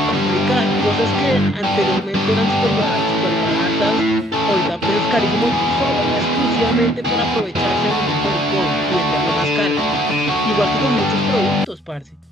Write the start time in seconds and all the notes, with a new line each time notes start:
Already playing: A3
0.13 G2 D3 G3 B3 D4 G4
0.80 G2 D3 G3 B3 D4 G4
1.14 G3 B3 D4 G4
1.31 muted overdriven electric guitar stroke
1.64 G3 B3 D4 G4
1.81 G3 B3 D4 G4
1.97 muted overdriven electric guitar stroke
2.14 G2 D3 G3 B3 D4 G4
2.48 G3 B3 D4 G4
2.65 G3 B3 D4 G4
2.81 A2 E3 A3 C#4 A4
3.48 A2 E3 A3 C#4 A4
3.82 E3 A3 C#4 A4
3.99 muted overdriven electric guitar stroke
4.32 A3 C#4 A4
4.49 E3 A3 C#4 A4
4.66 muted overdriven electric guitar stroke
4.83 A2 E3 A3 C#4 A4
5.17 E2 B2 E3 G#3 B3 G#4
5.34 E3 G#3 B3 G#4
5.51 E2 B2 E3 G#3 B3 G#4
6.20 E2 B2 E3 G#3 B3 G#4
6.54 E3 G#3 B3 G#4
6.72 muted overdriven electric guitar stroke
7.05 E3 G#3 B3 G#4
7.22 E3 G#3 B3 G#4
7.39 muted overdriven electric guitar stroke
7.55 E2 B2 E3 G#3 B3 G#4
7.89 D3 A3 D4 F#4
8.07 A3 D4 F#4
8.24 D3 A3 D4 F#4
8.91 D3 A3 D4 F#4
9.26 D3 A3 D4 F#4
9.43 muted overdriven electric guitar stroke
9.77 A3 D4 F#4
9.93 D3 A3 D4 F#4
10.10 muted overdriven electric guitar stroke
10.28 D3 A3 D4 F#4
10.63 D3 A3 D4 F#4
10.79 A3 D4 F#4
10.96 G2 D3 G3 B3 D4 G4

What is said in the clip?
marica, cosas que anteriormente eran súper súper baratas, ahorita a precios carísimos, solo y exclusivamente por aprovecharse del momento del COVID y venderlo más caro. Igual que con muchos productos, parce.